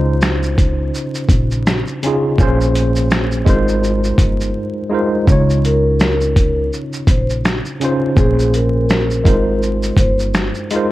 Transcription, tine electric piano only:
Already playing: C#3 C#4 D#4 F4 C5
2.03 C#3 C#4 D#4 F4
2.07 G#4
2.38 A#2 A#3 C#4 G#4
2.42 C5
3.45 G#3 D#4 F4 A#4
3.50 C5
4.90 G#3 D#4 F4 A#4
4.94 C5
5.27 C#3 C#4 D#4 F4
5.32 C#5
7.80 C#3 C#4 D#4 F4
7.85 C5
8.15 A#2 A#3 C#4 G#4
8.20 C5
9.24 G#3 D#4 F4 A#4
9.28 C5
10.71 G#3 D#4 F4 A#4
10.76 C5

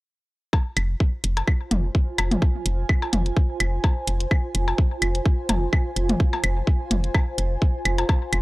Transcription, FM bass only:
0.77 F1
1.24 F1
1.71 F1
2.18 F1
2.66 F1
3.13 F1
3.60 F1
4.07 F1
4.55 F1
5.02 F1
5.49 F1
5.96 F1
6.44 F1
6.91 F1
7.38 F1
7.85 F1
8.33 F1

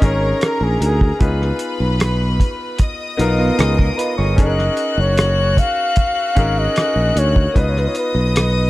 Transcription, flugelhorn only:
0.05 C#5
0.44 A#4
0.64 G#4
0.84 G#4
4.40 D#5
5.00 C#5
5.59 F5
6.59 D#5
7.19 C#5
7.60 D#5
7.69 C#5
7.79 B4
7.88 C#5
7.98 B4

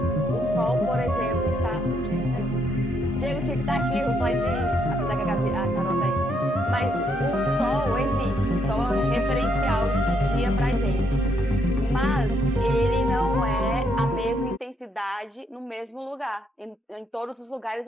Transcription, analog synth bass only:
0.03 F2
0.16 D#3
0.29 C3
0.42 C3
0.55 F3
0.68 C3
0.81 G#3
0.94 C3
1.07 F2
1.20 C3
1.33 F2
1.46 F2
1.59 F2
1.72 D#3
1.85 C3
1.99 C3
2.12 F3
2.25 C3
2.38 G#3
2.51 C3
2.64 F2
2.77 C3
2.90 F2
3.03 F2
3.16 F2
3.29 D#3
3.42 C3
3.55 C3
3.68 F3
3.81 C3
3.94 G#3
4.07 C3
4.20 F2
4.33 C3
4.46 F2
4.59 F2
4.73 F2
4.86 D#3
4.99 C3
5.12 C3
5.25 F3
5.38 C3
5.51 F2
5.64 G#2
5.77 F3
5.90 F3
6.03 C3
6.16 F2
6.29 G2
6.42 C#3
6.55 G2
6.68 G2
6.81 G2
6.94 F3
7.07 C#3
7.20 C#3
7.33 G3
7.46 C#3
7.60 A#3
7.73 C#3
7.86 G2
7.99 C#3
8.12 G2
8.25 G2
8.38 G2
8.51 F3
8.64 C#3
8.77 C#3
8.90 G3
9.03 C#3
9.16 A#3
9.29 C#3
9.42 G2
9.55 C#3
9.68 G2
9.82 G2
9.94 G2
10.07 F3
10.21 C#3
10.34 C#3
10.46 G3
10.59 C#3
10.72 A#3
10.86 C#3
10.99 G2
11.12 C#3
11.25 G2
11.38 G2
11.51 G2
11.64 F3
11.77 C#3
11.90 C#3
12.03 G3
12.16 C#3
12.29 A#3
12.42 C#3
12.55 G2
12.68 C#3
12.81 G2
12.94 G2
13.07 G2
13.20 F3
13.33 C#3
13.46 C#3
13.60 G3
13.73 C#3
13.86 G2
13.99 C#3
14.12 F3
14.25 A#3
14.38 C#3
14.51 G3

